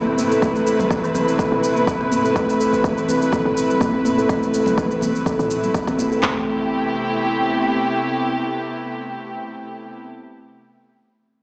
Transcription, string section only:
0.00 6.19 C3 medium
0.00 6.19 A3 medium
0.00 6.19 E4 medium
0.00 6.22 B4 medium
6.23 10.03 C3 medium
6.23 10.03 A3 medium
6.23 10.03 B3 medium
6.23 10.03 E4 medium
6.23 10.03 G4 medium

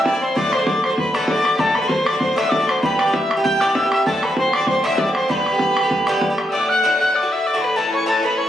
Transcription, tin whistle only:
0.22 0.35 C6 medium
0.36 0.53 D6 loud
0.52 0.68 C6 medium
0.66 0.85 D6 medium
0.84 0.97 C6 medium
0.99 1.17 B5 medium
1.15 1.28 A5 medium
1.29 1.61 D6 medium
1.59 1.76 A5 loud
1.75 1.89 B5 medium
1.88 2.08 C6 loud
2.06 2.17 D6 loud
2.17 2.34 C6 medium
2.36 2.51 E6 medium
2.49 2.68 D6 medium
2.67 2.81 C6 medium
2.81 3.01 B5 medium
2.99 3.15 D6 medium
3.14 3.30 E6 loud
3.44 3.62 G6 loud
3.60 3.77 D6 loud
3.75 3.91 E6 loud
3.92 4.04 E6 loud
4.05 4.25 A5 loud
4.24 4.37 B5 medium
4.38 4.56 C6 loud
4.54 4.69 D6 loud
4.68 4.87 C6 loud
4.85 5.01 E6 loud
5.00 5.15 D6 medium
5.16 5.32 C6 medium
5.30 6.22 B5 loud
6.48 6.54 E6 medium
6.53 6.70 D6 medium
6.69 6.99 F#6 medium
7.00 7.17 F#6 medium
7.16 7.34 D6 medium
7.32 7.48 E6 medium
7.46 7.58 D6 medium
7.56 7.62 C#6 medium
7.61 7.77 B5 medium
7.76 7.92 A5 medium
7.94 8.06 C#6 medium
8.08 8.23 A5 medium
8.24 8.39 B5 medium
8.38 8.49 C#6 loud

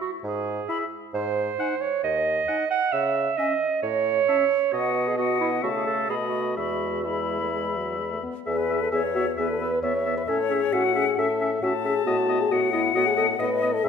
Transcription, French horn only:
0.69 0.85 E4 soft
1.59 1.75 D#4 soft
2.49 2.65 D#4 soft
3.38 3.54 C#4 soft
4.29 4.45 C#4 soft
4.73 5.15 B3 soft
5.18 5.63 B3 soft
5.64 6.09 A3 soft
6.09 6.58 A3 soft
6.56 7.04 G#3 soft
7.04 7.38 G#3 soft
7.41 7.46 A3 soft
7.52 7.78 G#3 soft
7.76 8.00 F#3 soft
7.99 8.14 G#3 soft
8.12 8.22 A3 soft
8.23 8.34 B3 soft
8.47 8.83 G#4 medium
8.81 8.92 A4 medium
8.92 9.02 G#4 medium
9.15 9.25 F#4 medium
9.38 9.49 G#4 medium
9.50 9.60 A4 medium
9.60 9.82 B4 medium
9.83 10.16 C#5 medium
10.18 10.22 B4 medium
10.28 10.52 A4 medium
10.50 10.74 G#4 medium
10.73 10.95 F#4 medium
10.96 11.17 G#4 medium
11.19 11.62 A4 medium
11.63 11.73 F#4 medium
11.85 12.06 G#4 medium
12.07 12.43 F#4 medium
12.41 12.53 G#4 medium
12.51 12.72 F#4 medium
12.73 12.96 E4 medium
12.95 13.08 F#4 medium
13.07 13.17 G#4 medium
13.17 13.27 A4 medium
13.39 13.75 B4 medium
13.74 13.85 A4 medium
13.83 13.88 G#4 medium

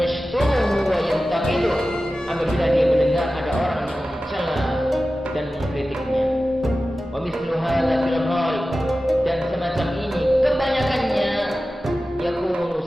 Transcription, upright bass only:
0.00 0.36 D#2 medium
0.40 1.40 C2 medium
1.44 1.77 D#2 medium
2.48 3.48 C2 medium
3.52 4.52 D#2 medium
4.57 5.56 C2 medium
5.60 6.60 C2 medium
6.64 6.97 C2 medium
7.68 8.01 C2 medium
8.73 9.73 C2 medium
9.76 10.77 C2 medium
10.80 11.13 C2 medium
11.85 12.18 C2 medium

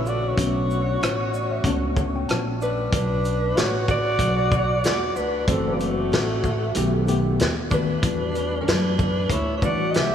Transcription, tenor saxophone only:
0.07 0.26 F#4 medium
0.26 2.30 F#4 medium
2.62 2.91 D4 medium
2.93 3.58 D4 medium
3.56 3.88 F#4 medium
3.88 4.80 F#4 medium
4.83 5.17 F#4 medium
5.16 5.47 D4 medium
5.48 5.75 C4 medium
5.73 5.81 G3 soft
5.80 7.08 A3 medium
7.71 8.57 D4 medium
8.61 8.68 C#4 medium
8.66 9.33 D4 medium
9.32 9.57 E4 medium
9.58 9.66 E4 medium
9.64 9.90 F#4 medium
9.90 9.98 F#4 medium
9.96 10.14 G4 medium

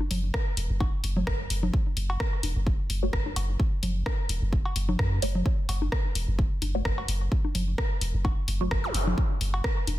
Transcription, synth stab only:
1.17 1.22 A3 medium
1.17 1.22 F#4 medium
1.17 1.22 C#5 medium
3.03 3.08 A3 medium
3.03 3.08 F#4 medium
3.03 3.08 C#5 medium
5.22 5.30 A3 medium
5.22 5.30 F#4 medium
5.22 5.30 C#5 medium
6.75 6.81 A3 medium
6.75 6.81 F#4 medium
6.75 6.81 C#5 medium
8.61 8.67 A3 medium
8.61 8.67 F#4 medium
8.61 8.67 C#5 medium

